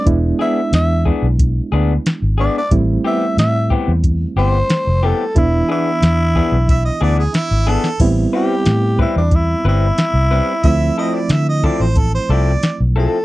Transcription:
<<
  \new Staff \with { instrumentName = "Harmonica" } { \time 4/4 \key a \minor \tempo 4 = 91 r1 | r1 | r2 e''16 dis''16 d''16 gis'16 e'8 a'8 | r1 |
e''8 dis''16 d''16 e''16 dis''16 d''16 c''16 a'16 c''16 d''8. r8. | }
  \new Staff \with { instrumentName = "Tenor saxophone" } { \time 4/4 \key a \minor r8 e''8 e''8 r2 d''16 d''16 | r8 e''8 e''8 r4 c''4 a'8 | e'8 e'2 r4. | r8 g'4 e'16 d'16 e'8 e'4.~ |
e'4. r2 a'8 | }
  \new Staff \with { instrumentName = "Clean electric guitar" } { \time 4/4 \key a \minor r8 <b d' gis'>8 r8 <b d' gis'>8 r8 <b d' gis'>8 r8 <b d' gis'>8 | r8 <e b c' g'>8 r8 <e b c' g'>8 r8 <e b c' g'>8 r8 <e b c' g'>8 | r8 <e b d' gis'>8 r8 <e b d' gis'>8 r8 <e b d' gis'>8 r8 <e b d' gis'>8 | r8 <g c' e' b'>8 r8 <g c' e' b'>8 r8 <g c' e' b'>8 r8 <g c' e' b'>8 |
r8 <f c' e' a'>8 r8 <f c' e' a'>8 r8 <f c' e' a'>8 r8 <f c' e' a'>8 | }
  \new Staff \with { instrumentName = "Reed electric piano" } { \time 4/4 \key a \minor <gis b d' e'>1 | <g a c' e'>1 | <e b d' e'>1 | <g b c' e'>1 |
<f a c' e'>1 | }
  \new Staff \with { instrumentName = "Fingered electric bass" } { \clef bass \time 4/4 \key a \minor e,,8 r8 e,8. b,,8. d,8 r16 gis,,8 r16 | a,,8 r8 a,8. e,8. g,,8 r16 f,,8 r16 | e,,8 r8 e,8. b,,8. d,8 r16 gis,,8 r16 | a,,8 r8 a,8. e,8. g,,8 r16 c,8 r16 |
d,8 r8 d8. a,,8. c,8 r16 b,,8 r16 | }
  \new DrumStaff \with { instrumentName = "Drums" } \drummode { \time 4/4 <hh bd>8 sn8 <hh sn>8 bd8 <hh bd>4 <hh sn>4 | <hh bd>4 <hh sn>8 bd8 <hh bd>4 <hh sn>4 | <hh bd>4 <hh sn>8 bd8 <hh bd>4 <hh sn>8 sn16 sn16 | <cymc hh bd>4 <hh sn>8 bd8 <hh bd>4 <hh sn>4 |
<hh bd>4 <hh sn>8 bd8 <hh bd>4 <hh sn>4 | }
>>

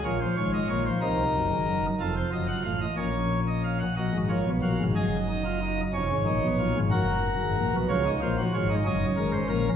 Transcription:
<<
  \new Staff \with { instrumentName = "Pipe organ" } { \time 6/8 \key bes \phrygian \tempo 4. = 61 << { des''16 c''16 des''16 ees''16 des''16 c''16 bes'4. | a'16 c''16 ees''16 ges''16 f''16 ees''16 des''8. ees''16 f''16 ges''16 | \key fis \major dis''8 cis''8 eis''8 dis''4. | cis''4. ais'4. |
cis''8 bis'8 cis''8 dis''8 ais'16 bis'16 ais'8 | } \\ { f'4. ees'4. | f'4. des'4. | fis'8 eis'8 fis'8 gis'8 dis'16 eis'16 dis'8 | cis'8 dis'8 eis'8 fis'4. |
eis'16 dis'16 eis'16 fis'16 eis'16 dis'16 cis'4. | } >> }
  \new Staff \with { instrumentName = "Pipe organ" } { \clef bass \time 6/8 \key bes \phrygian <bes,, bes,>8 <aes,, aes,>8 <bes,, bes,>8 <c, c>8 <ges,, ges,>16 <aes,, aes,>16 <ges,, ges,>8 | <f,, f,>8 <ges,, ges,>8 <a,, a,>8 <bes,, bes,>4. | \key fis \major <ais,, ais,>16 <gis,, gis,>16 <ais,, ais,>16 <b,, b,>16 <ais,, ais,>16 <gis,, gis,>16 <fis,, fis,>4. | <eis,, eis,>16 <gis,, gis,>16 <ais,, ais,>16 <b,, b,>16 <ais,, ais,>16 <gis,, gis,>16 <fis,, fis,>8. <gis,, gis,>16 <ais,, ais,>16 <b,, b,>16 |
<cis, cis>8 <ais,, ais,>8 <gis,, gis,>8 <fis,, fis,>8 <gis,, gis,>8 <ais,, ais,>8 | }
>>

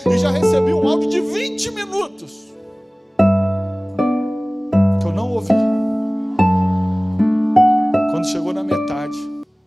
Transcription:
\new Staff \with { instrumentName = "Nylon-string guitar" } { \time 4/4 \key d \major \tempo 4 = 78 << { b'8 a'2.~ a'8 | e''4 d''4 e''4 e''4 | a''4. fis''8 e''4 d''4 | } \\ { fis,4 <a d'>2. | g,4 <b d'>4 g,4 <a cis'>4 | fis,4 <a d'>2. | } >> }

